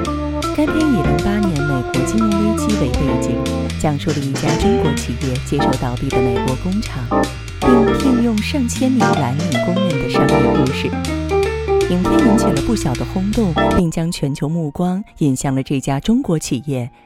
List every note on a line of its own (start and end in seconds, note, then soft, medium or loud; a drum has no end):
0.05 0.42 D2 medium
0.05 0.41 D4 medium
0.05 ride medium
0.42 0.55 A#1 medium
0.42 0.54 E4 medium
0.42 hi-hat pedal soft
0.42 ride medium
0.55 0.68 A1 soft
0.67 0.79 F1 medium
0.67 0.79 D3 medium
0.67 0.79 A3 medium
0.67 0.79 C4 medium
0.67 1.45 F4 medium
0.67 0.80 F4 medium
0.80 1.17 C2 medium
0.80 ride medium
1.04 1.17 D3 medium
1.04 1.17 A3 medium
1.04 1.17 C4 medium
1.04 1.17 F4 medium
1.04 kick medium
1.17 1.54 A1 medium
1.17 hi-hat pedal soft
1.17 ride medium
1.43 1.50 E4 medium
1.43 ride soft
1.55 1.78 G1 medium
1.55 2.16 F4 medium
1.55 ride medium
1.80 1.87 G1 soft
1.93 2.30 A1 medium
1.93 2.16 F3 soft
1.93 2.16 B3 soft
1.93 2.16 E4 medium
1.93 hi-hat pedal medium
1.93 ride medium
2.18 2.58 E4 medium
2.18 ride soft
2.31 2.68 E2 medium
2.31 ride medium
2.58 2.87 D4 medium
2.69 3.06 D2 medium
2.69 snare soft
2.69 hi-hat pedal medium
2.69 ride medium
2.87 2.95 B3 medium
2.94 3.66 C4 medium
2.94 kick medium
2.94 ride medium
3.07 3.44 C2 medium
3.07 3.65 A#3 medium
3.07 3.65 E4 soft
3.07 3.65 A4 medium
3.45 3.82 E2 medium
3.45 hi-hat pedal medium
3.45 ride medium
3.70 ride medium
3.83 4.20 G2 medium
4.08 snare soft
4.20 4.57 B2 medium
4.20 hi-hat pedal medium
4.34 snare medium
4.46 4.58 A#3 soft
4.46 4.58 E4 medium
4.46 4.59 A4 medium
4.46 snare medium
4.59 4.96 E2 medium
4.59 4.84 G3 medium
4.59 4.84 G4 medium
4.59 kick medium
4.59 crash medium
4.85 4.97 A#3 medium
4.85 4.97 A#4 medium
4.95 5.33 D2 medium
4.95 hi-hat pedal medium
4.95 ride medium
5.21 snare soft
5.21 ride soft
5.34 5.71 C2 medium
5.34 ride medium
5.59 5.71 G3 medium
5.59 5.72 A#3 medium
5.59 5.72 D4 medium
5.59 5.72 E4 medium
5.59 5.72 A4 medium
5.72 6.09 A1 medium
5.72 hi-hat pedal medium
5.72 ride medium
5.97 ride soft
6.10 6.47 F1 medium
6.10 6.35 G3 medium
6.10 6.35 G4 medium
6.10 ride medium
6.36 6.49 A3 medium
6.36 6.49 A4 medium
6.48 6.85 G1 medium
6.48 hi-hat pedal medium
6.48 ride medium
6.72 ride soft
6.86 7.23 A1 medium
6.86 ride medium
7.11 7.23 G3 medium
7.11 7.24 C4 medium
7.11 7.23 D4 medium
7.11 7.24 D#4 medium
7.11 7.24 A4 medium
7.23 7.36 B1 medium
7.23 hi-hat pedal medium
7.23 ride medium
7.36 7.49 A1 medium
7.48 7.61 F1 medium
7.48 ride soft
7.61 7.99 C2 medium
7.61 7.84 F#3 medium
7.61 7.84 A3 medium
7.61 7.85 C#4 medium
7.61 7.85 D#4 medium
7.61 7.85 G#4 medium
7.61 ride medium
7.66 7.88 G3 medium
7.66 7.88 G4 medium
7.86 8.19 G3 medium
7.86 8.19 A#3 soft
7.86 7.96 A#3 medium
7.86 8.20 D4 medium
7.86 8.20 E4 soft
7.86 8.20 A4 medium
7.86 7.96 A#4 medium
8.00 8.12 D2 medium
8.00 hi-hat pedal medium
8.00 ride medium
8.12 8.25 C2 soft
8.25 8.37 A#1 medium
8.37 8.75 E2 medium
8.37 ride medium
8.75 9.13 A2 medium
8.75 hi-hat pedal medium
8.75 ride medium
9.00 9.13 G3 medium
9.00 9.13 A#3 medium
9.00 9.13 D4 medium
9.00 9.14 F4 medium
9.00 9.14 G4 medium
9.00 snare soft
9.00 ride soft
9.13 9.51 G2 medium
9.13 9.39 F5 medium
9.13 ride medium
9.38 9.52 D5 medium
9.38 snare soft
9.52 9.89 A#2 medium
9.52 9.76 E5 loud
9.52 hi-hat pedal medium
9.52 ride medium
9.76 9.90 C5 medium
9.90 10.27 C3 medium
9.90 10.14 A#4 medium
9.90 ride medium
10.14 10.63 G3 medium
10.14 10.64 A#3 medium
10.14 10.64 D4 medium
10.14 10.64 E4 medium
10.14 10.28 A4 medium
10.14 10.64 A4 medium
10.27 10.65 C2 medium
10.27 hi-hat pedal medium
10.27 ride medium
10.32 10.54 A#4 medium
10.55 10.70 G#4 medium
10.66 11.03 F2 medium
10.66 10.91 A4 medium
10.66 ride medium
10.93 11.05 C4 medium
11.04 11.41 D#2 medium
11.04 hi-hat pedal medium
11.04 ride medium
11.08 11.30 D#4 medium
11.29 11.43 G4 medium
11.29 ride soft
11.42 11.79 D2 medium
11.42 11.67 A4 medium
11.42 ride medium
11.68 11.81 G4 medium
11.80 12.17 A#1 medium
11.80 12.06 F4 medium
11.80 hi-hat pedal soft
11.80 ride medium
12.05 12.53 G3 medium
12.05 12.54 A#3 medium
12.05 12.54 D4 medium
12.05 12.18 D#4 medium
12.05 12.54 E4 medium
12.05 12.54 A4 medium
12.05 ride soft
12.19 12.55 C2 medium
12.19 13.30 E4 medium
12.19 ride medium
12.56 12.93 A1 medium
12.56 hi-hat pedal medium
12.56 ride medium
12.81 ride soft
12.94 13.31 A#1 medium
12.94 ride medium
13.32 13.69 C2 medium
13.32 hi-hat pedal soft
13.32 ride medium
13.56 13.80 G3 medium
13.56 13.80 A#3 medium
13.56 13.80 D4 medium
13.56 13.80 E4 medium
13.56 13.80 A4 medium
13.56 13.80 E5 medium
13.69 13.80 E2 medium
13.69 ride medium